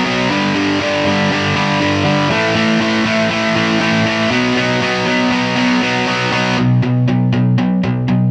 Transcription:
0.05 B2 F#3 B3
0.30 G2 D3 G3
0.55 G2 D3 G3
0.80 G2 D3 G3
1.05 G2 D3 G3
1.31 G2 D3 G3
1.55 G2 D3 G3
1.80 G2 D3 G3
2.04 G2 D3 G3
2.30 A2 E3 A3
2.55 A2 E3 A3
2.80 A2 E3 A3
3.05 A2 E3 A3
3.30 A2 E3 A3
3.56 A2 E3 A3
3.80 A2 E3 A3
4.05 A2 E3 A3
4.30 B2 F#3 B3
4.56 B2 F#3 B3
4.81 B2 F#3 B3
5.06 B2 F#3 B3
5.31 B2 F#3 B3
5.56 B2 F#3 B3
5.82 B2 F#3 B3
6.07 B2 F#3 B3
6.32 B2 F#3 B3
6.58 B2 F#3
6.82 B2 F#3
7.08 B2 F#3
7.33 B2 F#3
7.58 B2 F#3
7.84 B2 F#3
8.08 B2 F#3

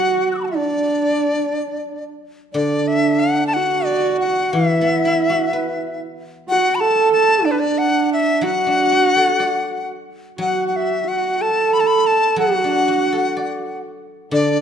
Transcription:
Already playing: F#3 F#4 F#5
0.32 E6 F#6
0.36 B5 D6
0.43 F#5 A5
0.51 E5
0.55 D4 D5
2.53 D3 D4 D5
2.88 E5
3.20 F#5
3.47 A5
3.54 F#4 F#5
3.85 D5
4.20 F#5
4.53 E3 E4 E5
4.81 B3
5.05 E4
5.30 F#4
5.53 B4
6.48 F#4 F#5
6.75 B5
6.80 A4 A5
7.12 A5
7.45 D4 D5
7.51 B4
7.60 D5
7.78 F#5
8.13 E5
8.41 F#3 F#4 F#5
8.67 D4
8.92 F#4
9.16 A4
9.40 D5
10.38 F#3 F#4 F#5
10.68 F#5
10.76 E5
11.07 F#4 F#5
11.41 A4 A5
11.73 B5
11.80 A5
11.87 B5
12.07 A5
12.36 F#3 F#4 F#5
12.64 D4
12.88 F#4
13.13 A4
13.37 D5
14.31 D3 D4 D5

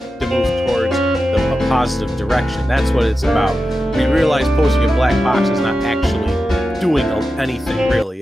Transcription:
Already playing: A#1 A#3 C4 C#4 F4 A#4 C5
0.20 F2 F4 C5, kick, snare
0.31 C4
0.44 F2 F3, kick, snare
0.67 F2, cross-stick, snare
0.91 C#4 F4 C5, snare
1.14 C4, kick, snare
1.35 F1 F2 E3 A3 C4 E4 G4 A4, kick, cross-stick, snare
1.40 C5
1.59 E3 A3 C4, snare
1.84 snare
2.06 C2, kick, snare
2.29 C2 C3 E3 A3 C4, kick, cross-stick, snare
2.53 C2, snare
2.76 E3 A3 C4, cross-stick, snare
2.99 kick, snare
3.22 F1 F2 D#3 A3 D4 G4 A4 D5, kick, snare
3.27 A#3
3.46 A3, cross-stick, snare
3.70 snare
3.93 C2 D#3 A3 C4 D4, kick, snare
4.16 C2 C3, kick, snare
4.38 C2 D4 G4 A4 D5, cross-stick, snare
4.63 D#3 A3 D4, snare
4.86 E4, kick, snare
5.07 E1 G3 C#4 F4 G4 C#5 F5, kick, cross-stick, snare
5.13 E5
5.33 G3 C#4 D4 F4, snare
5.57 C#4, snare
5.79 E2, kick, snare
6.03 E2 G3 A3 C#4 F4, kick, cross-stick, snare
6.26 E2 A#3, snare
6.49 D#2 F#3 C#4 F4 A#4 C#5 F5, cross-stick, snare
6.73 kick, snare
6.94 D2 D3 F3 C4 E4 A4 C5, kick, snare
6.99 E5
7.20 cross-stick, snare
7.44 snare
7.66 A1 F3 C4 E4, kick, snare
7.77 C4
7.89 A1 A2, kick, snare

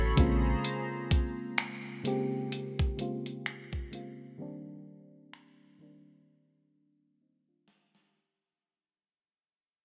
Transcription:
Already playing: D3 A3 B3 C#4 E4 F#4 A4 C#5 B5
0.00 A1
0.16 A#1 C#3 G#3 A#3 C4 F4 G#4 C5 A#5, kick, closed hi-hat
0.64 closed hi-hat
1.11 kick, closed hi-hat
1.58 finger snap, closed hi-hat
2.04 C#3 G#3 A#3 C4 G4, closed hi-hat
2.52 closed hi-hat
2.79 kick
2.97 C#3 G#3 A#3 C4 F4, closed hi-hat
3.26 closed hi-hat
3.46 finger snap, closed hi-hat
3.73 kick
3.91 C#3 G#3 A#3 C4 F4, closed hi-hat
4.38 D#3 G3 A#3 C4 D4
5.33 finger snap
5.79 D#3 G3 A#3 C4 D4
7.21 C4 D#4
7.49 D4 F4
7.68 snare
7.95 D#4 G4, snare

